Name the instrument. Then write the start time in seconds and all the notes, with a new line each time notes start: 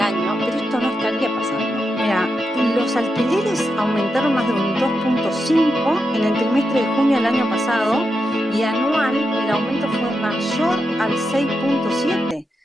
clean electric guitar
Already playing: E3
0.00 A3 C#4 E4 A4 C#5
0.20 E4 A4 C#5
0.39 A3 C#4 E4 A4 C#5
0.60 E4 A4 C#5
0.80 C#4 E4 A4 C#5
0.99 A3 C#4 E4 A4 C#5
1.19 C#4 E4 A4 C#5
1.40 E4 A4 C#5
1.58 A3 C#4 E4 A4 C#5
1.78 E4 A4 C#5
1.97 A3 C#4 E4 A4 C#5
2.17 E4 A4 C#5
2.38 C#4 E4 A4 C#5
2.57 A3 C#4 E4 A4 C#5
2.77 C#4 E4 A4 C#5
2.97 E4 A4 C#5
3.16 E3 G#3 B3 E4 B4 C#5
3.37 B3 E4 B4 C#5
3.57 E3 G#3 B3 E4 B4 C#5
3.77 B3 E4 B4 C#5
3.96 B3 E4 B4 C#5
4.16 E3 G#3 B3 E4 B4 C#5
4.36 B3 E4 B4 C#5
4.56 B3 E4 B4 C#5
4.75 E3 G#3 B3 E4 B4 C#5
4.96 B3 E4 B4 C#5
5.16 E3 G#3 B3 E4 B4 C#5
5.34 E4 B4 C#5
5.39 B3
5.55 B3 E4 B4 C#5
5.75 E3 G#3 B3 E4 B4 C#5
5.94 B3 E4 B4 C#5
6.13 B3 E4 B4 C#5
6.34 A3 C#4 E4 A4
6.38 C#5
6.55 E4 A4 C#5
6.74 A3 C#4 E4 A4 C#5
6.94 E4 A4 C#5
7.14 C#4 E4 A4 C#5
7.33 A3 C#4 E4 A4 C#5
7.52 C#4 E4 A4 C#5
7.71 A4 C#5
7.75 E4
7.92 A3 C#4 E4 A4 C#5
8.12 E4 A4 C#5
8.32 A3 C#4 E4 A4 C#5
8.52 E4 A4 C#5
8.72 C#4 E4 A4 C#5
8.92 A3 C#4 E4 A4 C#5
9.12 C#4 E4 A4 C#5
9.32 E4 A4 C#5
9.52 E3 G#3 B3 E4 B4 C#5
9.72 B3 E4 B4 C#5
9.92 E3 G#3 B3 E4 B4 C#5
10.10 B3 E4 B4 C#5
10.30 B3 E4 B4 C#5
10.50 E3 G#3 B3 E4 B4 C#5
10.69 B3 E4 B4 C#5
10.89 E4 B4 C#5
10.93 B3
11.08 E3 G#3 B3 E4 B4 C#5
11.29 B3 E4 B4 C#5
11.48 E3 G#3 B3 E4 B4 C#5
11.69 B3 E4 B4 C#5
11.88 B3 E4 B4 C#5
12.08 E3 G#3 B3 E4 B4 C#5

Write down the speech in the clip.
año, pero esto no estaría pasando. Mira, los alquileres aumentaron más de un 2.5 en el trimestre de junio del año pasado, y anual el aumento fue mayor al 6.7,